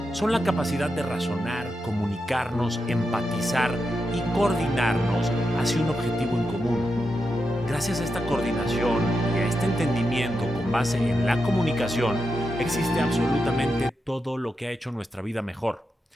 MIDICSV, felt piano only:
0, 0, Header, 1, 2, 480
1, 0, Start_track
1, 0, Key_signature, -2, "major"
1, 0, Tempo, 1104972
1, 1100, Time_signature, 4, 2, 24, 8
1, 1100, Tempo, 1032702
1, 2540, Tempo, 1008403
1, 4940, Tempo, 988468
1, 6504, End_track
2, 0, Start_track
2, 0, Title_t, "Felt piano"
2, 0, Program_c, 0, 0
2, 0, Control_c, 0, 64, 127
2, 0, Note_on_c, 0, 37, 48
2, 0, Note_on_c, 0, 53, 32
2, 0, Note_on_c, 0, 63, 33
2, 0, Note_on_c, 0, 73, 33
2, 124, Note_off_c, 0, 53, 0
2, 125, Note_off_c, 0, 37, 0
2, 126, Note_off_c, 0, 63, 0
2, 128, Note_off_c, 0, 73, 0
2, 142, Note_on_c, 0, 41, 37
2, 143, Note_on_c, 0, 53, 30
2, 145, Note_on_c, 0, 63, 30
2, 149, Control_c, 0, 64, 0
2, 149, Note_on_c, 0, 69, 28
2, 225, Control_c, 0, 64, 127
2, 1083, Note_off_c, 0, 41, 0
2, 1083, Note_off_c, 0, 53, 0
2, 1084, Note_off_c, 0, 63, 0
2, 1087, Note_off_c, 0, 69, 0
2, 1100, Note_on_c, 0, 46, 55
2, 1107, Control_c, 0, 64, 0
2, 1197, Control_c, 0, 64, 127
2, 1264, Note_on_c, 0, 53, 37
2, 1426, Note_on_c, 0, 65, 38
2, 1520, Note_off_c, 0, 53, 0
2, 1591, Note_on_c, 0, 69, 45
2, 1680, Note_off_c, 0, 65, 0
2, 1744, Note_on_c, 0, 65, 44
2, 1842, Note_off_c, 0, 69, 0
2, 1903, Note_on_c, 0, 53, 43
2, 1998, Note_off_c, 0, 65, 0
2, 2043, Note_off_c, 0, 46, 0
2, 2066, Note_on_c, 0, 58, 40
2, 2158, Note_off_c, 0, 53, 0
2, 2224, Note_on_c, 0, 53, 39
2, 2320, Note_off_c, 0, 58, 0
2, 2388, Note_on_c, 0, 65, 41
2, 2478, Note_off_c, 0, 53, 0
2, 2540, Note_on_c, 0, 69, 47
2, 2639, Note_off_c, 0, 65, 0
2, 2704, Note_on_c, 0, 65, 45
2, 2795, Note_off_c, 0, 69, 0
2, 2863, Note_on_c, 0, 53, 42
2, 2955, Note_off_c, 0, 65, 0
2, 3019, Note_off_c, 0, 53, 0
2, 3019, Note_on_c, 0, 46, 53
2, 3024, Control_c, 0, 64, 0
2, 3090, Control_c, 0, 64, 127
2, 3176, Note_on_c, 0, 55, 39
2, 3338, Note_on_c, 0, 65, 41
2, 3433, Note_off_c, 0, 55, 0
2, 3498, Note_on_c, 0, 67, 45
2, 3595, Note_off_c, 0, 65, 0
2, 3659, Note_on_c, 0, 65, 44
2, 3755, Note_off_c, 0, 67, 0
2, 3818, Note_on_c, 0, 55, 42
2, 3916, Note_off_c, 0, 65, 0
2, 3962, Note_off_c, 0, 46, 0
2, 3981, Note_on_c, 0, 46, 43
2, 4076, Note_off_c, 0, 55, 0
2, 4139, Note_on_c, 0, 53, 41
2, 4305, Note_on_c, 0, 65, 42
2, 4398, Note_off_c, 0, 53, 0
2, 4462, Note_on_c, 0, 67, 47
2, 4560, Note_off_c, 0, 65, 0
2, 4624, Note_on_c, 0, 65, 42
2, 4718, Note_off_c, 0, 67, 0
2, 4777, Note_on_c, 0, 55, 43
2, 4877, Note_off_c, 0, 65, 0
2, 4922, Note_off_c, 0, 46, 0
2, 4937, Note_on_c, 0, 46, 51
2, 4938, Note_off_c, 0, 55, 0
2, 4947, Control_c, 0, 64, 0
2, 5025, Control_c, 0, 64, 127
2, 5096, Note_on_c, 0, 58, 37
2, 5255, Note_on_c, 0, 65, 44
2, 5357, Note_off_c, 0, 58, 0
2, 5415, Note_on_c, 0, 70, 44
2, 5516, Note_off_c, 0, 65, 0
2, 5580, Note_on_c, 0, 67, 46
2, 5677, Note_off_c, 0, 70, 0
2, 5742, Note_on_c, 0, 65, 42
2, 5838, Note_off_c, 0, 67, 0
2, 5883, Note_off_c, 0, 46, 0
2, 5901, Note_on_c, 0, 53, 45
2, 5998, Note_off_c, 0, 65, 0
2, 6059, Note_on_c, 0, 58, 43
2, 6156, Note_off_c, 0, 53, 0
2, 6219, Note_on_c, 0, 65, 47
2, 6314, Note_off_c, 0, 58, 0
2, 6379, Note_on_c, 0, 70, 52
2, 6474, Note_off_c, 0, 65, 0
2, 6504, Note_off_c, 0, 70, 0
2, 6504, End_track
0, 0, End_of_file